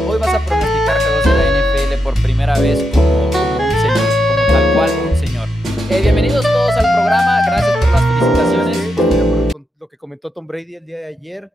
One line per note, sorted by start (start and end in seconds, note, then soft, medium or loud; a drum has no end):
0.00 0.57 D2 medium
0.23 0.37 F#4 medium
0.23 hi-hat pedal soft
0.23 ride soft
0.47 0.65 G#4 medium
0.47 ride soft
0.61 1.35 A1 medium
0.61 0.90 A4 medium
0.61 ride soft
0.86 1.26 C#5 medium
0.86 ride soft
1.00 hi-hat pedal soft
1.00 ride soft
1.24 1.37 F#3 medium
1.24 1.38 B3 medium
1.24 1.38 E4 medium
1.24 1.38 A4 medium
1.24 1.39 B4 medium
1.24 1.99 C#5 medium
1.24 kick medium
1.24 ride medium
1.38 2.12 F#1 medium
1.77 hi-hat pedal medium
1.77 ride medium
2.16 2.75 A1 medium
2.16 ride medium
2.55 2.77 G#3 medium
2.55 2.77 C#4 soft
2.55 2.78 F#4 soft
2.55 2.78 B4 soft
2.55 2.78 D5 medium
2.55 hi-hat pedal medium
2.55 ride medium
2.79 muted upright bass stroke soft
2.79 ride soft
2.93 3.67 D2 medium
2.93 3.53 F#3 medium
2.93 3.53 B3 medium
2.93 3.53 E4 medium
2.93 3.53 A4 medium
2.93 3.54 C#5 medium
2.93 ride medium
3.32 3.56 F#4 medium
3.32 hi-hat pedal soft
3.32 ride medium
3.59 3.75 G#4 medium
3.70 4.44 A1 medium
3.70 3.90 A4 medium
3.70 ride medium
3.89 3.99 C5 medium
3.95 4.35 C#5 loud
3.95 snare medium
3.95 ride medium
4.10 hi-hat pedal medium
4.37 5.09 C#5 medium
4.48 5.07 D2 medium
4.48 4.70 F3 medium
4.48 4.71 A#3 medium
4.48 4.71 D#4 medium
4.48 4.71 G#4 medium
4.48 4.72 C5 medium
4.48 ride soft
4.73 5.06 F#3 medium
4.73 5.07 B3 medium
4.73 5.07 E4 medium
4.73 5.07 A4 soft
4.73 5.08 C#5 medium
4.87 hi-hat pedal soft
4.87 ride medium
5.11 5.24 D#2 medium
5.26 5.61 A1 medium
5.26 ride medium
5.65 6.00 G#1 medium
5.65 snare soft
5.65 hi-hat pedal soft
5.77 snare soft
5.91 snare medium
6.03 6.76 A#1 medium
6.03 6.25 E3 soft
6.03 6.25 A3 soft
6.03 6.26 D4 soft
6.03 6.26 G4 soft
6.03 6.26 C5 medium
6.03 kick medium
6.03 crash medium
6.28 snare soft
6.42 6.65 D5 medium
6.42 hi-hat pedal soft
6.42 ride medium
6.68 6.80 E5 medium
6.79 7.53 F2 medium
6.79 ride soft
6.84 7.09 F5 medium
7.08 7.48 G5 medium
7.19 hi-hat pedal soft
7.19 ride soft
7.43 7.63 F5 medium
7.43 ride soft
7.57 7.93 A#2 medium
7.57 ride medium
7.62 7.77 D5 medium
7.75 7.86 A4 soft
7.82 8.99 A#4 medium
7.82 kick medium
7.82 ride medium
7.94 8.31 B2 medium
7.94 hi-hat pedal soft
8.20 8.70 E3 medium
8.20 8.70 A#3 medium
8.20 8.70 D4 medium
8.20 8.70 G4 medium
8.20 8.71 C5 medium
8.34 9.07 F2 medium
8.34 ride soft
8.73 hi-hat pedal soft
8.73 ride medium
8.97 9.47 E3 medium
8.97 9.47 A3 medium
8.97 9.47 D4 medium
8.97 9.48 G4 medium
8.97 9.48 C5 medium
8.97 ride soft
9.10 9.53 A#1 medium
9.10 ride soft